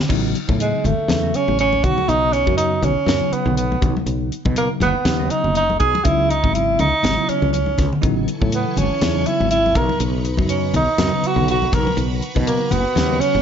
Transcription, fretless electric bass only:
0.10 0.33 A1 medium
0.49 0.72 A2 medium
0.84 0.97 G#1 medium
0.98 muted fretless electric bass stroke soft
1.08 1.32 E2 medium
1.34 muted fretless electric bass stroke soft
1.48 1.81 A1 medium
1.84 1.96 B1 medium
2.08 2.44 B1 medium
2.48 2.80 F#2 medium
2.82 2.95 B1 medium
3.06 3.20 F#2 medium
3.32 muted fretless electric bass stroke soft
3.46 3.79 B1 medium
3.82 3.95 B1 loud
4.06 4.29 B1 medium
4.46 4.68 B2 medium
4.80 4.93 F#1 medium
4.94 muted fretless electric bass stroke soft
5.05 5.28 D#2 medium
5.31 muted fretless electric bass stroke soft
5.44 5.77 F#1 medium
5.80 5.93 B1 medium
6.05 6.41 C#2 medium
6.44 6.77 G#1 medium
6.79 6.92 C#2 medium
7.04 7.16 G#1 medium
7.29 muted fretless electric bass stroke soft
7.42 7.75 C#2 medium
7.79 7.91 C#2 medium
8.03 8.26 A1 medium
8.42 8.64 A2 medium
8.76 8.89 G#1 medium
8.90 muted fretless electric bass stroke soft
9.02 9.24 E2 medium
9.26 muted fretless electric bass stroke soft
9.40 9.73 G#1 medium
9.76 9.88 B1 medium
10.00 10.36 B1 medium
10.39 10.72 F#2 medium
10.74 10.87 B1 medium
10.98 11.11 F#2 medium
11.23 muted fretless electric bass stroke soft
11.36 11.70 B1 medium
11.73 11.86 B1 medium
11.97 12.20 B1 medium
12.37 12.59 B2 medium
12.71 12.84 F#1 medium
12.85 muted fretless electric bass stroke soft
12.96 13.19 D#2 medium
13.20 muted fretless electric bass stroke soft
13.35 13.42 F#1 medium

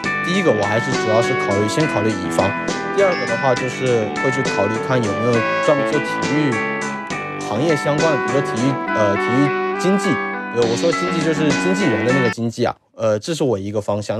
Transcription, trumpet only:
0.92 1.53 F#4 loud
1.51 2.10 E4 medium
2.40 2.71 E4 medium
2.70 3.36 G4 medium
4.46 5.06 A4 medium
5.05 5.34 D5 medium
5.34 5.89 C#5 loud
5.93 6.26 B4 medium
6.24 6.90 A4 medium
8.01 8.60 F#4 medium
8.58 8.87 E4 medium
8.88 9.18 E4 medium
9.16 9.75 F#4 loud
9.74 10.40 G4 medium

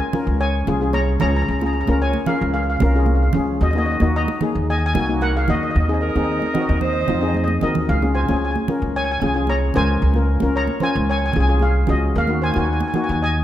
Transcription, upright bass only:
0.27 0.64 C#2 loud
0.68 1.17 C2 loud
1.21 1.45 C#2 loud
1.48 1.85 C#2 medium
1.88 2.12 C#2 medium
2.41 2.78 C#2 loud
2.82 3.31 C2 loud
3.34 3.59 C#2 medium
3.61 3.98 D#2 loud
4.01 4.26 D#2 medium
4.55 4.92 D#2 loud
4.95 5.44 C2 loud
5.49 5.73 D#2 medium
5.75 6.12 D#2 loud
6.15 6.40 D#2 medium
6.69 7.05 D#2 loud
7.09 7.58 F2 medium
7.62 7.86 D#2 medium
7.89 8.25 C#2 loud
8.29 8.53 C#2 medium
8.82 9.18 C#2 medium
9.22 9.71 C2 loud
9.75 10.00 C#2 loud
10.02 10.39 C#2 loud
10.42 10.66 C#2 medium
10.95 11.32 C#2 loud
11.36 11.85 C2 loud
11.89 12.13 C#2 loud
12.15 12.52 D#2 medium
12.56 12.80 D#2 medium
13.09 13.43 D#2 loud

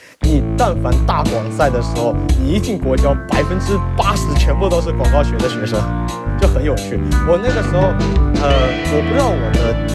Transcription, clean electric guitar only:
0.23 1.95 A2 medium
0.92 2.30 A3 medium
1.26 2.29 D4 medium
1.61 2.30 E3 medium
1.94 2.29 D3 medium
2.29 4.02 F2 medium
2.98 4.36 A3 medium
3.32 4.36 C4 medium
3.66 4.36 F3 medium
4.01 4.34 C3 medium
4.35 6.07 A#2 medium
5.04 6.42 A#3 medium
5.40 7.47 D4 medium
5.73 6.42 F3 medium
6.08 6.43 A#2 medium
6.42 8.15 G2 medium
7.13 8.50 B3 medium
7.47 8.50 D4 medium
7.81 8.50 G3 medium
8.16 8.49 D3 medium
8.49 9.94 A2 medium
8.49 9.94 D3 medium
8.49 9.94 E3 medium
8.49 9.94 A3 medium
8.49 9.94 D4 medium

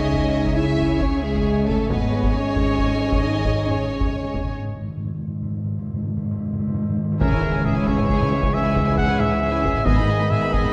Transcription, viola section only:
0.00 1.86 G#4 medium
0.00 1.86 C#5 medium
1.90 4.52 G#4 medium
1.90 4.52 C#5 medium
7.20 7.31 C#4 soft
7.31 7.43 E4 soft
7.42 7.54 C#4 soft
7.53 7.65 E4 soft
7.64 7.75 C#4 soft
7.75 7.87 E4 soft
7.87 7.98 C#4 soft
7.99 8.10 E4 soft
8.09 8.20 C#4 soft
8.19 8.31 E4 soft
8.30 8.42 C#4 soft
8.42 8.53 E4 soft
8.52 8.63 C#4 soft
8.64 8.76 E4 medium
8.75 8.87 C#4 soft
8.87 8.98 E4 soft
8.98 9.08 C#4 medium
9.09 9.20 E4 medium
9.19 9.31 C#4 medium
9.31 9.42 E4 soft
9.42 9.52 C#4 soft
9.51 9.64 E4 soft
9.64 9.75 C#4 soft
9.74 9.86 E4 medium
9.85 9.96 B3 medium
9.97 10.08 D#4 soft
10.08 10.20 B3 soft
10.19 10.30 D#4 soft
10.31 10.41 B3 soft
10.41 10.53 D#4 medium
10.53 10.64 B3 soft
10.64 10.72 D#4 soft

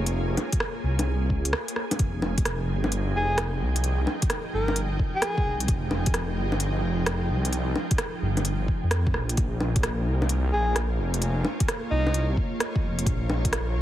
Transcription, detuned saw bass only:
0.00 0.36 F1 loud
0.84 1.32 C2 loud
1.30 1.53 C#2 medium
1.99 2.70 F1 loud
2.68 3.14 G1 loud
3.15 3.62 F1 loud
3.61 4.06 C2 loud
4.53 4.98 G1 medium
5.45 5.67 C2 loud
5.68 6.39 F1 loud
6.37 6.83 G1 loud
6.83 7.31 F1 medium
7.30 7.75 C2 loud
8.22 8.67 G1 loud
8.83 9.15 F2 loud
9.14 9.36 A#1 loud
9.38 10.08 A#1 loud
10.06 10.52 C2 loud
10.53 11.00 A#1 loud
10.99 11.44 F1 loud
11.91 12.36 C2 loud
12.83 13.05 F1 loud
13.06 13.77 A#1 loud
13.76 13.81 C2 loud

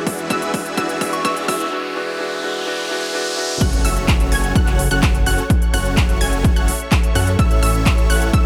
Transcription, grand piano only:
0.00 0.28 E3 medium
0.00 0.28 G#3 medium
0.00 0.29 D4 medium
0.00 0.29 F#4 medium
0.29 0.75 E3 medium
0.29 0.75 G#3 medium
0.29 0.76 D4 medium
0.29 0.76 F#4 medium
0.76 1.22 E3 medium
0.76 1.23 G#3 medium
0.76 1.23 D4 medium
0.76 1.23 F#4 medium
1.24 1.69 E3 medium
1.24 1.70 G#3 medium
1.24 1.70 D4 medium
1.24 1.71 F#4 medium
1.71 1.93 E3 medium
1.71 1.94 G#3 medium
1.71 1.94 D4 medium
1.71 1.94 F#4 medium
1.94 2.17 E3 medium
1.94 2.17 G#3 medium
1.94 2.18 D4 medium
1.94 2.18 F#4 loud
2.18 2.40 E3 medium
2.18 2.41 G#3 medium
2.18 2.41 D4 medium
2.18 2.42 F#4 loud
2.42 2.64 E3 medium
2.42 2.64 G#3 medium
2.42 2.65 D4 medium
2.42 2.65 F#4 loud
2.65 2.87 E3 medium
2.65 2.88 G#3 medium
2.65 2.88 D4 medium
2.65 2.89 F#4 loud
2.89 3.11 E3 medium
2.89 3.12 G#3 medium
2.89 3.12 D4 medium
2.89 3.12 F#4 loud
3.12 3.35 E3 medium
3.12 3.35 G#3 medium
3.12 3.36 D4 medium
3.12 3.36 F#4 loud
3.36 3.59 E3 medium
3.36 3.59 G#3 medium
3.36 3.59 D4 medium
3.36 3.60 F#4 medium

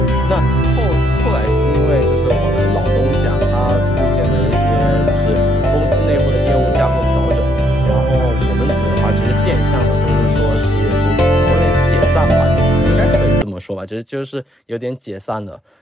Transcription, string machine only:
0.00 2.26 B2 medium
0.00 2.27 C3 medium
0.00 6.71 G3 medium
0.00 2.26 E4 medium
0.00 2.27 G4 medium
2.31 6.71 D3 medium
2.31 6.71 C4 medium
2.31 6.71 F4 medium
2.31 4.51 G4 medium
4.53 6.73 A4 medium
6.75 8.95 B2 medium
6.75 8.95 C3 medium
6.75 11.16 G3 medium
6.75 8.95 E4 medium
6.75 11.16 G4 medium
8.97 11.17 D3 medium
8.97 11.17 A3 medium
8.97 11.17 A4 medium
11.19 13.42 C3 medium
11.19 13.42 F3 medium
11.19 13.42 A3 medium
11.19 13.42 D4 medium
11.19 13.42 F4 medium

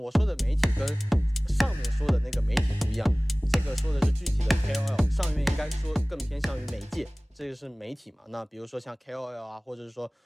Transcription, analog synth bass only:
0.39 0.72 G#1 loud
0.76 1.08 G#2 medium
1.12 1.44 G#1 medium
1.49 1.68 G#1 medium
1.73 2.05 G#1 medium
2.33 2.65 G#1 medium
2.70 3.02 G#2 medium
3.06 3.38 G#1 medium
3.42 3.61 G#1 medium
3.67 3.98 G#1 medium
4.26 4.59 G#1 loud
4.63 4.95 G#2 medium
4.99 5.32 G#1 medium
5.36 5.55 G#1 loud
5.60 5.92 G#1 medium
6.20 6.53 G#1 loud
6.57 6.89 G#2 medium
6.92 7.25 G#1 medium
7.30 7.48 G#1 loud
7.54 7.85 G#1 medium

